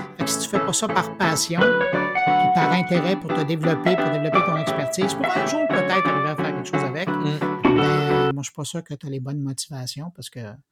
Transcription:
0.20 A2 C#3 E3 A3 C#4 A4
0.54 A2 C#3 E3 A3 C#4 A4
0.89 A2 C#3 E3 A3 C#4 A4
1.23 A2 C#3 E3 A3 C#4 A4
1.57 D3 F#3 A3 D4 F#4 B4
1.61 B4
1.81 C#5
1.92 D3 F#3 A3 D4 F#4 B4 D5
2.15 F#5
2.26 D3 F#3 A3 D4 F#4 B4
2.60 D3 F#3 A3 D4 F#4 B4
2.94 E3 B3 D4 G4
3.29 E3 B3 D4 G4
3.63 E3 B3 D4 G4
3.86 E5
3.98 E3 B3 D4 G4
4.32 A2 C#3 E3 A3 C#4 G4 D5
4.56 E5
4.67 A2 C#3 E3 A3 C#4 G4
5.01 A2 C#3 E3 A3 C#4 G4
5.24 E5
5.35 A2 C#3 E3 A3 C#4 G4
5.69 D3 F#3 A3 C#4 F#4
5.73 C#5
5.92 D5
6.05 D3 F#3 A3 C#4 F#4
6.38 D3 F#3 A3 C#4 F#4
6.73 D3 F#3 A3 C#4 F#4
7.07 D3 F#3 A3 D4 F#4 B4
7.41 D3 F#3 A3 D4 F#4 B4
7.65 D4 F#4
7.75 D3 F#3 A3 D4 F#4 A4 B4
7.98 F#4 A4
8.09 D3 F#3 A3 D4 F#4 B4

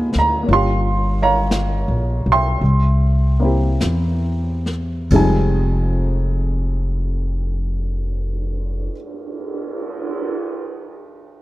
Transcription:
Already playing: D#2 G#3 B3 D#4 F4 B4 F5 G#5
0.13 D2, snare
0.19 A#5
0.43 A#3 C#4
0.48 G1 F4, brush sweep
0.53 G4 F5 C6
1.22 C#5 F5 A#5
1.51 snare, hi-hat pedal
1.88 A#1
2.26 B1
2.32 E5 G5 C6
2.61 C2, brush sweep
3.40 A#3 C4 E4
3.45 G4
3.81 E2, snare, hi-hat pedal
4.66 snare
5.10 F1 F2 F3 G#3, kick, crash
5.15 G3 D#4 G#5
6.04 cymbal swell

